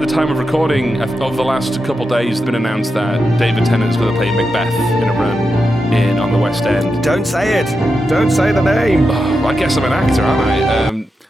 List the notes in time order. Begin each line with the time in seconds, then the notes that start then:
Already playing: C2 C3 G3 C4 D#4 G4 D5
0.31 D#4 G4
0.71 C2 C3
1.13 G3 D#4 G4
1.55 D#4 G4 D5
1.97 D#4 G4
2.37 C4 D#4 G4 D#5
2.79 D#4 G4
3.00 A#2
3.05 A#3
3.09 F4
3.14 D5
3.18 A#1 A#2 F3 D4 G4 G5
3.58 A#1 F2 A#2 F3 D4 F4 F5
3.98 A#1 A#2 F3 D4 F4 A#4 A#5
4.39 A#1 A#2 F3 D4
4.76 A#1 A#2 F3 A#3 D4 F4 A4 A5
5.14 A#1 F2 A#2 F3 D4 G4 G5
5.51 A#1 A#2 F3 D4 F4 F5
5.90 A#1 A#2 F3 D4
6.29 A#1 A#2 F3 D4 F4 A#4 D5
6.67 A#1 F2 A#2 F3 D4
7.05 A#1 A#2 F3 D4 F4 A#4
7.42 A#1 A#2 F3 D4 G4 G5
7.61 C3
7.66 C4
7.71 D#4
7.75 C2 F5 D6
7.80 C2 C3 D#3 C4 D4 F4
8.16 C2 G2 C3 D#3 D4
8.53 C2 C3 D#3 D4 D#4 D5
8.91 C2 C3 D#3 C4 D#4 D#5
9.29 C2 C3 D#3 D4 D#4 F4 D5 F5
9.65 C2 G2 C3 D#3 D4
10.01 C2 C3 D#3 D4 G4 G5
10.39 C2 C3 D#3 C4 D4
10.76 C2 C3 D#3 D4 D#4 D5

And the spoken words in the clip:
the time of recording, over the last couple of days, it's been announced that David Tennant is going to play Macbeth in a run in on the West End. Don't say it. Don't say the name. Oh, I guess I'm an actor, aren't I? Um,